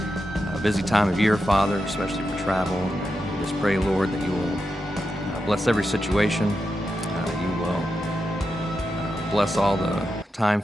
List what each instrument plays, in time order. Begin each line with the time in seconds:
Already playing: fingered electric bass E1, overdriven electric guitar C3 E3 G3, glockenspiel E6
0.08 lead electric guitar G5
0.15 lead electric guitar G5, snare
0.22 lead electric guitar G5
0.31 lead electric guitar G5
0.35 fingered electric bass E1, overdriven electric guitar C3 E3 G3, kick, snare
0.39 lead electric guitar G5
0.47 lead electric guitar G5
0.55 lead electric guitar G5, snare
0.63 lead electric guitar G5, snare
0.73 fingered electric bass E1, overdriven electric guitar C3 E3 G3, glockenspiel F#6, snare
0.84 snare
0.94 snare
1.03 snare
1.13 fingered electric bass F#1, overdriven electric guitar C3 E3 G3, lead electric guitar F#5, glockenspiel E6, snare
1.20 lead electric guitar F#5, snare
1.28 lead electric guitar F#5
1.32 lead electric guitar F#5, snare
1.42 lead electric guitar F#5, snare
1.50 fingered electric bass G1, overdriven electric guitar G2 D3 G3 B3 D4 G4, lead electric guitar E5, kick, crash
1.58 lead electric guitar E5
1.66 lead electric guitar E5
1.74 lead electric guitar E5
1.82 lead electric guitar E5
1.90 fingered electric bass G1, overdriven electric guitar G3 B3 D4 G4, lead electric guitar E5, ride
1.98 lead electric guitar E5
2.06 lead electric guitar E5
2.13 lead electric guitar E5
2.22 lead electric guitar E5
2.27 fingered electric bass G1, overdriven electric guitar D3 G3 B3 D4 G4, lead electric guitar E5, ride
2.37 lead electric guitar E5
2.45 lead electric guitar E5
2.53 lead electric guitar E5
2.61 lead electric guitar E5
2.66 fingered electric bass G1, overdriven electric guitar G2 D3 G3 B3 D4 G4, lead electric guitar D5, snare, ride
2.73 lead electric guitar D5
2.82 lead electric guitar D5
2.90 lead electric guitar D5
2.97 lead electric guitar D5
3.04 fingered electric bass G1, overdriven electric guitar D3 G3 B3 D4 G4, lead electric guitar D5, ride
3.15 lead electric guitar D5
3.21 lead electric guitar D5
3.29 lead electric guitar D5
3.38 lead electric guitar D5
3.42 fingered electric bass G1, overdriven electric guitar G3 B3 D4 G4, lead electric guitar D5, ride
3.54 lead electric guitar D5
3.61 lead electric guitar D5
3.69 lead electric guitar D5
3.77 overdriven electric guitar G2 D3, lead electric guitar D5
3.81 fingered electric bass G1, overdriven electric guitar G3 B3 D4 G4, lead electric guitar F#5, kick, ride
3.91 lead electric guitar F#5
3.99 lead electric guitar F#5
4.06 lead electric guitar F#5
4.13 lead electric guitar F#5
4.18 fingered electric bass G1, overdriven electric guitar G3 B3 D4 G4, lead electric guitar F#5, ride
4.30 lead electric guitar F#5
4.37 lead electric guitar F#5
4.45 lead electric guitar F#5
4.52 lead electric guitar F#5
4.56 fingered electric bass G1, overdriven electric guitar D3 G3 B3 D4, lead electric guitar F#5, ride
4.60 overdriven electric guitar G4
4.67 lead electric guitar F#5
4.76 lead electric guitar F#5
4.84 lead electric guitar F#5
4.92 overdriven electric guitar D4 G4, lead electric guitar F#5
4.96 fingered electric bass G1, overdriven electric guitar G2 D3 G3 B3, lead electric guitar F#5, snare, ride
5.07 lead electric guitar F#5
5.16 lead electric guitar F#5
5.23 lead electric guitar F#5
5.33 fingered electric bass G1, overdriven electric guitar D3 G3 B3 D4 G4, ride
5.71 fingered electric bass B1, overdriven electric guitar G3 B3 D4 G4, lead electric guitar E5, ride
5.80 lead electric guitar E5
5.88 lead electric guitar E5
5.95 lead electric guitar E5
6.04 lead electric guitar E5
6.09 fingered electric bass A1, overdriven electric guitar A2 E3 A3 C4 E4, lead electric guitar D5, kick, ride
6.18 lead electric guitar D5
6.26 lead electric guitar D5
6.34 lead electric guitar D5
6.43 lead electric guitar D5
6.48 fingered electric bass A1, overdriven electric guitar A3 C4 E4, lead electric guitar D5, ride
6.58 lead electric guitar D5
6.67 lead electric guitar D5
6.73 lead electric guitar D5
6.81 lead electric guitar D5
6.86 fingered electric bass A1, overdriven electric guitar E3 A3 C4 E4, lead electric guitar D5, ride
6.97 lead electric guitar D5
7.05 lead electric guitar D5
7.13 lead electric guitar D5
7.25 fingered electric bass A1, overdriven electric guitar A2 E3 A3 C4 E4, lead electric guitar C5, snare, ride
7.33 lead electric guitar C5
7.41 lead electric guitar C5
7.49 lead electric guitar C5
7.57 lead electric guitar C5
7.62 fingered electric bass A1, overdriven electric guitar E3 A3 C4 E4, lead electric guitar C5, ride
7.72 lead electric guitar C5
7.80 lead electric guitar C5
7.89 lead electric guitar C5
7.96 lead electric guitar C5
8.02 fingered electric bass A1, overdriven electric guitar A3 C4 E4, lead electric guitar C5, ride
8.12 lead electric guitar C5
8.20 lead electric guitar C5
8.28 lead electric guitar C5
8.39 fingered electric bass A1, overdriven electric guitar A2 E3 A3 C4 E4, lead electric guitar E5, kick, ride
8.47 lead electric guitar E5
8.55 lead electric guitar E5
8.64 lead electric guitar E5
8.71 lead electric guitar E5
8.78 fingered electric bass A1, overdriven electric guitar A3 C4 E4, lead electric guitar E5, kick, ride
8.87 lead electric guitar E5
8.95 lead electric guitar E5
9.03 lead electric guitar E5
9.10 lead electric guitar E5
9.16 fingered electric bass A1, overdriven electric guitar E3 A3 C4 E4, lead electric guitar E5, ride
9.26 lead electric guitar E5
9.35 lead electric guitar E5
9.41 lead electric guitar E5
9.49 lead electric guitar E5
9.55 fingered electric bass A1, overdriven electric guitar A2 E3 A3 C4 E4, lead electric guitar E5, snare, ride
9.65 lead electric guitar E5
9.74 lead electric guitar E5
9.81 lead electric guitar E5
9.93 fingered electric bass A1, overdriven electric guitar E3 A3 C4 E4, ride